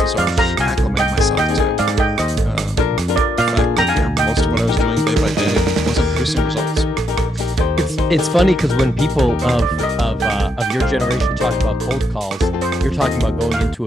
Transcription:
Already playing: C4 F4 G#4
0.00 C5 D#5
0.17 F2 D5 F5, closed hi-hat
0.27 cross-stick, closed hi-hat
0.37 C4 F4 G4 F5 A#5, kick, closed hi-hat, cowbell
0.57 C2 F5 G#5, cross-stick, closed hi-hat
0.68 closed hi-hat
0.77 C2, kick, closed hi-hat, cowbell
0.97 D#5 G5, cross-stick, closed hi-hat
1.08 closed hi-hat
1.17 G#1 C4 D#4 G#4, kick, closed hi-hat, cowbell
1.37 D#2 D#5 G5, cross-stick, closed hi-hat
1.48 C4 D#4 G#4, closed hi-hat
1.57 C4 D#4 G#4, kick, closed hi-hat, cowbell
1.78 G#2 D5 F5, closed hi-hat
1.88 cross-stick, closed hi-hat
1.97 D#5 G5, kick, closed hi-hat, cowbell
2.18 D#2 C5 D#5, cross-stick, closed hi-hat
2.28 closed hi-hat
2.37 G#1, kick, closed hi-hat, cowbell
2.58 cross-stick, closed hi-hat
2.68 closed hi-hat
2.77 A#1 D4 F4 A#4, kick, closed hi-hat, cowbell
2.98 F2, cross-stick, closed hi-hat
3.08 D4 F4 A#4, closed hi-hat
3.16 A#4 D5, kick, closed hi-hat, cowbell
3.38 A#2 D5 F5, closed hi-hat
3.48 cross-stick, closed hi-hat
3.57 D4 F4 G#4, kick, closed hi-hat, cowbell
3.77 F2 G5 A#5, cross-stick, closed hi-hat
3.87 F5 G#5, closed hi-hat
3.96 D2, kick, closed hi-hat, cowbell
4.17 D#5 G5, cross-stick, closed hi-hat
4.27 closed hi-hat
4.37 D#2 D#4 G4 A#4, kick, closed hi-hat, cowbell
4.57 A#1, cross-stick, closed hi-hat
4.67 D#4 G4 A#4, closed hi-hat
4.77 D#4 G4 A#4, kick, closed hi-hat, cowbell
4.97 D#3, closed hi-hat
5.07 cross-stick, closed hi-hat
5.16 kick, snare, cowbell
5.26 snare
5.37 G2 D#5, snare
5.47 snare
5.56 F2 A#4, kick, snare, cowbell
5.67 snare
5.76 D#2, snare
5.86 snare
5.96 D#2 D#4 G4 A#4, kick, crash, cowbell
6.17 cross-stick, closed hi-hat, cowbell
6.27 D#3, closed hi-hat
6.36 D#4 G4 A#4, kick, closed hi-hat
6.57 D#4 G4 A#4, closed hi-hat, cowbell
6.67 closed hi-hat
6.76 D#4 G4 A#4, kick, closed hi-hat, cowbell
6.97 A#1, cross-stick, closed hi-hat, cowbell
7.08 D#4 G4 A#4, closed hi-hat
7.17 A#1, kick, cross-stick, closed hi-hat, cowbell
7.38 D#4 G4 A#4, closed hi-hat
7.48 closed hi-hat
7.57 D#2 D#4 G4 C5, kick, closed hi-hat, cowbell
7.78 cross-stick, closed hi-hat, cowbell
7.89 D#3, closed hi-hat
7.98 D#4 G4 C5, kick, closed hi-hat
8.18 D#4 G4 A#4, closed hi-hat, cowbell
8.29 closed hi-hat
8.38 D#4 G4 A#4, kick, closed hi-hat, cowbell
8.59 A#1, cross-stick, closed hi-hat
8.69 D#4 G4 A#4, closed hi-hat
8.79 A#1, kick, cross-stick, closed hi-hat, cowbell
8.98 D#4 G4 A#4, closed hi-hat
9.10 closed hi-hat
9.18 D#2 D#4 G4 A#4, kick, closed hi-hat, cowbell
9.28 D#4 G4 A#4
9.39 C5, closed hi-hat
9.49 cross-stick, closed hi-hat
9.59 D5, kick, closed hi-hat, cowbell
9.71 D#2
9.78 C2 D#4 G4 A#4, closed hi-hat, cowbell
9.83 D#5
9.89 closed hi-hat
9.99 kick, closed hi-hat
10.20 G5, closed hi-hat, cowbell
10.30 cross-stick, closed hi-hat
10.40 kick, closed hi-hat, cowbell
10.60 G5, closed hi-hat
10.70 cross-stick, closed hi-hat
10.80 C2 D#4 G4 C5 F5, kick, closed hi-hat, cowbell
11.00 D#5, closed hi-hat
11.11 cross-stick, closed hi-hat
11.20 D5, kick, closed hi-hat, cowbell
11.31 C2
11.40 A#1 D#4 G4 C5, closed hi-hat, cowbell
11.50 D#4 G4 C5, closed hi-hat
11.61 kick, closed hi-hat
11.80 closed hi-hat, cowbell
11.91 cross-stick, closed hi-hat
12.00 kick, closed hi-hat, cowbell
12.21 closed hi-hat
12.31 cross-stick, closed hi-hat
12.41 F2 C4 F4 A4, kick, closed hi-hat, cowbell
12.53 C4 F4 A4
12.61 C5, closed hi-hat
12.72 cross-stick, closed hi-hat
12.81 kick, closed hi-hat, cowbell
12.90 F2
13.00 D#2 C4 F4 A4 D#5, closed hi-hat, cowbell
13.11 closed hi-hat
13.21 kick, closed hi-hat
13.41 closed hi-hat, cowbell
13.52 F5, cross-stick, closed hi-hat
13.61 kick, closed hi-hat, cowbell

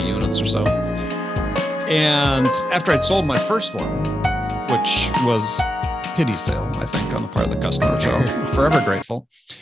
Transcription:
Already playing: B1 C#3 E3 F#3 A3 B3 E4 A4 C#5
0.02 closed hi-hat
0.19 G#1 F#3 B3 E4 A4, kick, closed hi-hat
0.24 C#5
0.47 closed hi-hat
0.64 A#1 F3 G#3 A#3 D#4 G#4 D#5, kick, closed hi-hat
0.68 C5
0.75 C#4
1.10 C#4 D#4 G#4 C5, closed hi-hat
1.36 G#1, kick, closed hi-hat
1.56 C#5, snare, closed hi-hat
1.81 closed hi-hat
2.01 closed hi-hat
2.25 kick, closed hi-hat
2.38 B4
2.45 C5, closed hi-hat
2.72 closed hi-hat
2.89 F1 D#5, closed hi-hat
3.15 closed hi-hat
3.35 C#4 D#4 G#4 C5 D#5, snare, closed hi-hat
3.59 closed hi-hat
3.77 G#1 F#3 A#3 D#4 G#4 A#4, closed hi-hat
3.82 C#5
4.05 closed hi-hat
4.24 F#5, kick, closed hi-hat
4.50 closed hi-hat
4.69 G#3 C#4 F#4 A#4 G#5, closed hi-hat
4.95 A#1, closed hi-hat
5.14 A#5, snare, closed hi-hat
5.39 closed hi-hat
5.59 F#5, kick, closed hi-hat
5.83 kick, closed hi-hat
6.04 snare, closed hi-hat
6.31 snare
6.47 G#1, kick, closed hi-hat
6.74 closed hi-hat
6.93 F#1 G#3 C#4 F#4 A#4, snare, closed hi-hat
7.18 closed hi-hat
7.36 C#2 F3 A#3 D#4 G#4, kick, closed hi-hat
7.41 C#5
7.63 closed hi-hat
7.81 D#2 C#3 D#3 F#3 G#3 A#3 C#4 D#4 F4 G#4 D#5, kick, closed hi-hat
7.85 C#5
8.27 F#3 C#4 F4 G#4, closed hi-hat
8.53 C#2, kick, closed hi-hat
8.71 F5, snare, closed hi-hat
8.97 closed hi-hat

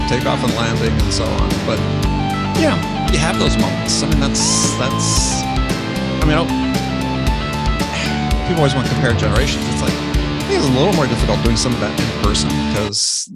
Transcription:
Already playing: D2 D3 A3 D4
0.21 D2 D4, ride
0.46 D2 D3, snare, ride
0.72 D2 A3, snare
0.86 floor tom
0.98 G1 G2 D3 G3, kick, ride, splash
1.25 G1, ride
1.39 kick
1.50 E2 G3, snare, ride
1.75 G1 G2 D3 G3 A3, ride
2.03 G1 G3 A5, kick, ride
2.19 G5
2.29 G1 D4, ride
2.34 E5
2.46 A5
2.54 G1 G2 D3 G3 G5, snare, ride
2.70 E5
2.81 G1 A3 A5, ride
2.95 G5
3.06 A1 A2 E3 A3 E5, kick, ride
3.34 A1 E5, ride
3.47 kick
3.59 A1 E3, snare, ride
3.85 A1 A2 E3 A3, ride
4.12 A1 E3, kick, ride
4.38 A1 C#4 C6, ride
4.52 snare
4.63 A1 A2 E3 A3, snare, ride
4.90 A1 A3, ride
5.16 C2 C3 G3 C4 A5, kick, ride
5.31 G5
5.43 C2, ride
5.56 E5, kick
5.69 A2 E3 C5, snare, ride
5.94 C2 C3 G3 C4, ride
6.22 C2 E3, kick, ride
6.48 C2 C4 A5, ride
6.62 E5
6.73 C2 C3 E3 G3 C4 G5, snare, ride
6.90 E5
7.00 C2 G3 A5, ride
7.15 E5
7.26 D2 D3 A3 D4 A5, kick, ride
7.41 E5
7.53 D2 A5, ride
7.66 E5, kick
7.78 D2 D3 A5, snare, ride
7.94 E5
8.04 D2 D3 A3 D4 F#5, ride
8.31 D2 D3, kick, ride
8.57 D2 D4, ride
8.83 D2 D3 A3 D4, snare
8.96 high tom
9.10 D2 A3, mid tom
9.23 floor tom
9.36 D2 D3 A3 D4, kick, crash
9.62 ride
9.87 D2 D3 A3 D4, snare, ride
10.13 D2 D3 A3 D4, kick, ride
10.40 D2 D3 A3 D4, ride
10.67 D2, ride
10.92 D2 D3 A3 D4, snare, ride
11.19 D3 A3 D4, kick, ride
11.33 snare
11.45 D2 D3 A3 D4, kick, ride
11.72 ride
11.96 D2 D3 A3 D4, snare, ride
12.23 D2 D3 A3 D4, kick, ride
12.49 D2 D3 A3 D4, ride
12.76 D2, ride

